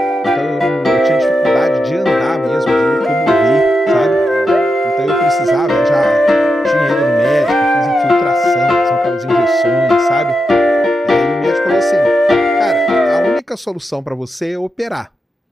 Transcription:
0.00 0.24 D4 medium
0.00 0.24 F4 medium
0.00 0.24 G4 medium
0.00 0.25 B4 medium
0.00 0.92 B4 loud
0.00 0.25 G5 medium
0.24 0.61 D4 medium
0.24 0.60 F4 medium
0.24 0.60 G4 medium
0.24 0.59 B4 medium
0.24 0.33 G5 medium
0.60 0.85 D4 soft
0.60 0.86 F4 soft
0.60 0.85 B4 medium
0.60 0.66 F5 medium
0.85 1.44 C4 medium
0.85 1.45 E4 medium
0.85 1.44 G4 medium
0.85 1.45 A#4 medium
0.85 3.34 C5 loud
0.85 1.23 E5 medium
1.22 1.84 D5 medium
1.45 2.06 C4 medium
1.45 2.06 E4 medium
1.45 2.04 G4 medium
1.45 2.05 A#4 medium
2.06 2.67 C4 medium
2.06 2.67 E4 medium
2.06 2.65 G4 medium
2.06 2.67 A#4 medium
2.06 2.17 C5 medium
2.43 2.65 A#4 medium
2.43 2.47 C5 medium
2.66 3.01 C4 medium
2.66 3.02 E4 medium
2.66 3.00 G4 medium
2.66 3.06 A#4 medium
2.66 2.99 A#4 medium
3.01 3.27 C4 soft
3.01 3.26 A#4 medium
3.01 3.29 F5 loud
3.26 3.87 E4 medium
3.26 3.87 F4 medium
3.26 5.14 G4 medium
3.26 3.85 A4 medium
3.26 3.88 C5 medium
3.26 3.88 E5 loud
3.87 4.46 E4 medium
3.87 4.47 F4 medium
3.87 4.46 A4 medium
3.87 4.49 C5 medium
3.87 4.28 D5 medium
4.27 4.47 C5 medium
4.47 5.08 F4 medium
4.47 5.07 A4 medium
4.47 5.10 C5 medium
4.47 5.04 F5 medium
5.08 5.64 F4 medium
5.08 5.43 F4 medium
5.08 5.43 A4 medium
5.08 5.43 C5 medium
5.08 5.42 F5 medium
5.44 5.69 F4 soft
5.44 5.68 C5 medium
5.44 5.53 E5 medium
5.68 6.04 D4 medium
5.68 6.03 E4 medium
5.68 6.03 A#4 medium
5.68 6.02 C5 medium
5.68 6.67 D5 loud
6.03 6.27 D4 soft
6.03 6.27 E4 soft
6.03 6.28 C5 medium
6.28 6.63 D4 medium
6.28 6.63 E4 medium
6.28 6.63 A#4 medium
6.28 6.64 C5 medium
6.65 6.89 D4 soft
6.65 6.89 E4 soft
6.65 6.89 C5 soft
6.65 6.90 C5 medium
6.89 7.24 D4 medium
6.89 7.24 E4 medium
6.89 7.24 A#4 medium
6.89 7.23 C5 medium
6.89 7.53 D5 medium
7.24 7.48 D4 soft
7.24 7.49 E4 soft
7.24 7.48 C5 soft
7.48 8.09 D4 medium
7.48 8.08 A#4 medium
7.48 8.10 C5 loud
7.48 7.86 G5 loud
7.85 9.08 F5 loud
8.09 8.44 F4 medium
8.09 8.44 A4 medium
8.09 8.42 C5 medium
8.44 8.69 F4 soft
8.44 8.69 C5 soft
8.69 9.04 F4 medium
8.69 9.04 A4 medium
8.69 9.03 C5 medium
9.04 9.29 F4 soft
9.04 9.29 C5 medium
9.28 9.64 E4 medium
9.28 9.64 F4 medium
9.28 9.64 A4 medium
9.28 9.63 C5 medium
9.28 9.92 E5 medium
9.64 9.89 E4 soft
9.64 9.89 F4 soft
9.64 9.89 C5 soft
9.89 10.49 F4 medium
9.89 10.49 A4 medium
9.89 10.48 C5 medium
9.89 10.25 F5 loud
10.25 10.31 F5 medium
10.30 10.50 E5 medium
10.49 10.85 D4 medium
10.49 10.84 F4 medium
10.49 10.84 G4 medium
10.49 10.83 A#4 medium
10.49 11.12 D5 medium
10.84 11.07 D4 soft
10.84 11.08 F4 soft
10.84 11.09 A#4 medium
11.08 11.44 D4 medium
11.08 11.44 F4 medium
11.08 11.44 G4 medium
11.08 11.43 A#4 medium
11.44 11.68 D4 soft
11.44 11.69 F4 soft
11.44 11.69 A#4 medium
11.44 11.72 C5 medium
11.69 12.04 D4 medium
11.69 12.04 F4 medium
11.69 12.04 G4 medium
11.69 12.04 A#4 medium
11.69 12.34 D5 medium
12.05 12.29 D4 soft
12.05 12.29 F4 soft
12.05 12.29 A#4 soft
12.29 12.88 D4 medium
12.29 12.88 F4 medium
12.29 12.87 G4 medium
12.29 12.89 A#4 loud
12.29 12.68 F5 loud
12.67 12.91 E5 medium
12.88 13.24 C4 medium
12.88 13.24 F4 medium
12.88 13.24 G4 medium
12.88 13.23 A#4 medium
12.92 13.39 D5 medium
13.24 13.39 C4 soft
13.24 13.39 F4 soft
13.24 13.39 A#4 soft

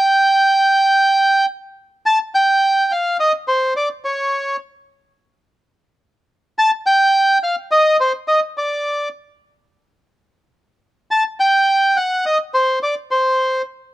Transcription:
0.00 1.46 G5 medium
2.06 2.18 A5 loud
2.35 2.92 G5 medium
2.92 3.17 F5 medium
3.20 3.32 D#5 medium
3.48 3.74 C5 medium
3.76 3.89 D5 medium
4.05 4.56 C#5 medium
6.58 6.71 A5 loud
6.87 7.38 G5 medium
7.43 7.56 F5 medium
7.71 7.97 D#5 medium
8.00 8.12 C5 medium
8.28 8.40 D#5 medium
8.58 9.09 D5 medium
11.11 11.23 A5 loud
11.40 11.97 G5 medium
11.97 12.25 F#5 medium
12.26 12.38 D#5 medium
12.54 12.79 C5 medium
12.83 12.95 D5 medium
13.11 13.62 C5 medium

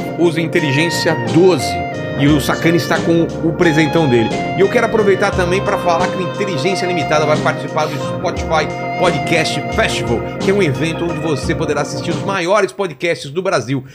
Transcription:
0.00 5.29 C3 medium
0.00 5.30 D3 medium
0.00 5.29 F3 medium
0.00 5.30 A#3 soft
0.00 0.20 F5 loud
0.25 closed hi-hat medium
0.59 1.27 A#5 loud
0.59 closed hi-hat medium
0.92 1.08 A#1 medium
0.92 closed hi-hat medium
1.10 1.42 A#2 medium
1.26 1.59 G5 medium
1.26 snare loud
1.26 closed hi-hat medium
1.59 1.94 F5 medium
1.59 closed hi-hat medium
1.93 2.10 G#1 medium
1.93 2.26 D#5 medium
1.93 closed hi-hat medium
2.12 2.28 F2 medium
2.27 2.60 A#2 medium
2.27 3.25 D5 medium
2.27 kick loud
2.27 closed hi-hat medium
2.61 closed hi-hat medium
2.95 3.12 G#1 medium
2.95 snare loud
2.95 closed hi-hat medium
3.14 3.77 D2 medium
3.29 snare soft
3.29 closed hi-hat medium
3.62 4.28 G#5 loud
3.62 closed hi-hat medium
3.82 4.13 D2 medium
3.97 closed hi-hat medium
4.30 5.01 F2 medium
4.30 4.63 F5 medium
4.30 snare loud
4.30 closed hi-hat medium
4.64 4.97 D#5 medium
4.64 closed hi-hat medium
4.96 5.15 A#1 medium
4.96 5.31 D5 medium
4.96 closed hi-hat medium
5.29 5.64 C2 medium
5.29 8.33 C3 medium
5.29 8.34 F3 medium
5.29 8.34 A#3 medium
5.29 6.64 C5 loud
5.29 kick loud
5.29 closed hi-hat medium
5.34 8.35 D#4 medium
5.66 5.83 C2 medium
5.66 closed hi-hat medium
5.83 6.15 G2 medium
5.99 snare loud
5.99 closed hi-hat medium
6.34 closed hi-hat medium
6.65 7.34 F5 loud
6.65 closed hi-hat medium
7.01 7.17 C2 medium
7.01 closed hi-hat medium
7.18 7.50 C3 medium
7.32 7.75 D#5 medium
7.32 snare loud
7.32 closed hi-hat medium
7.68 closed hi-hat medium
8.00 8.20 A#1 medium
8.00 8.16 C5 medium
8.00 closed hi-hat medium
8.21 8.36 G2 medium
8.34 8.69 F2 medium
8.34 11.39 C3 medium
8.34 11.39 F3 medium
8.34 10.69 F5 medium
8.34 kick loud
8.34 closed hi-hat medium
8.38 11.39 A#3 medium
8.38 11.39 D#4 medium
8.70 closed hi-hat medium
9.04 9.21 D#2 medium
9.04 snare loud
9.04 closed hi-hat medium
9.22 9.86 A#2 medium
9.38 snare soft
9.38 closed hi-hat medium
9.72 kick medium
9.72 closed hi-hat medium
9.89 10.22 A#2 medium
10.06 kick medium
10.06 closed hi-hat medium
10.40 11.08 C2 medium
10.40 snare loud
10.40 closed hi-hat medium
10.74 11.06 G#5 medium
10.74 closed hi-hat medium
11.08 11.25 F2 medium
11.08 11.41 D#5 medium
11.08 closed hi-hat medium
11.41 11.58 A#1 medium
11.41 12.36 C3 medium
11.41 12.36 F3 medium
11.41 12.36 A#3 medium
11.41 12.36 D4 medium
11.41 kick medium
11.41 closed hi-hat medium
11.59 11.75 G1 medium
11.77 closed hi-hat medium
11.93 12.26 A#1 medium
12.10 snare medium
12.10 closed hi-hat medium

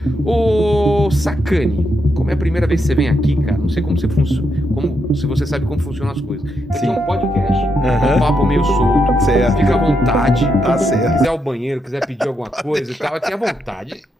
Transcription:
0.00 6.67 D2 medium
0.06 0.14 C3 medium
0.19 0.31 D3 medium
0.32 0.37 D2 medium
0.46 0.57 A2 medium
0.59 0.64 F3 medium
0.72 0.84 D2 medium
0.86 0.93 D3 medium
0.99 1.03 D2 loud
1.12 1.20 D2 medium
1.25 1.37 D3 medium
1.38 1.43 A2 medium
1.52 1.60 F2 medium
1.65 1.70 F3 medium
1.78 1.86 F2 loud
1.91 2.03 A2 medium
2.05 2.10 D2 loud
2.18 2.26 C3 medium
2.32 2.43 D3 medium
2.45 2.49 D2 medium
2.58 2.70 A2 medium
2.71 2.76 F3 loud
2.85 2.96 D2 medium
2.98 3.06 D3 loud
3.11 3.16 D2 loud
3.24 3.32 D2 loud
3.38 3.49 D3 medium
3.51 3.56 A2 medium
3.64 3.72 F2 medium
3.77 3.82 F3 medium
3.90 3.98 F2 medium
4.04 4.16 A2 medium
4.17 4.22 D2 loud
4.31 4.38 C3 medium
4.44 4.56 D3 medium
4.57 4.62 D2 medium
4.70 4.82 A2 medium
4.84 4.88 F3 loud
4.97 5.09 D2 medium
5.10 5.18 D3 loud
5.24 5.28 D2 loud
5.37 5.45 D2 medium
5.50 5.62 D3 medium
5.63 5.68 A2 medium
5.77 5.84 F2 medium
5.90 6.02 D2 medium
6.03 6.15 A2 medium
6.16 6.24 D3 medium
6.30 6.42 D3 medium
6.43 6.51 D2 medium
6.57 6.64 D2 medium
6.70 10.92 G1 medium
6.70 6.74 G2 medium
6.70 7.24 F5 loud
6.83 6.95 D3 medium
6.97 7.01 B3 loud
7.10 7.21 G2 medium
7.23 7.31 G3 loud
7.23 7.78 G5 loud
7.36 7.41 G2 loud
7.49 7.57 G2 loud
7.63 7.74 G3 medium
7.76 7.80 D3 medium
7.76 8.31 A5 loud
7.89 7.97 B2 medium
8.02 8.07 B3 medium
8.16 8.24 B2 loud
8.29 8.41 D3 medium
8.29 8.81 B5 loud
8.42 8.47 G2 loud
8.56 8.63 F3 medium
8.69 8.81 G3 medium
8.82 8.87 G2 medium
8.82 9.37 G5 loud
8.95 9.07 D3 medium
9.09 9.13 B3 loud
9.22 9.33 G2 medium
9.35 9.43 G3 loud
9.35 10.43 F5 loud
9.48 9.53 G2 loud
9.62 9.69 G2 loud
9.75 9.87 G3 medium
9.88 9.93 D3 medium
10.02 10.09 B2 medium
10.15 10.19 B3 medium
10.28 10.36 B2 loud
10.41 10.53 D3 medium
10.41 10.97 E5 loud
10.54 10.59 G2 loud
10.68 10.75 F3 medium
10.81 10.93 G3 medium
10.94 11.25 A1 medium
10.94 10.99 A2 medium
10.94 11.25 F5 loud
11.07 11.19 E2 medium
11.20 11.25 C3 loud

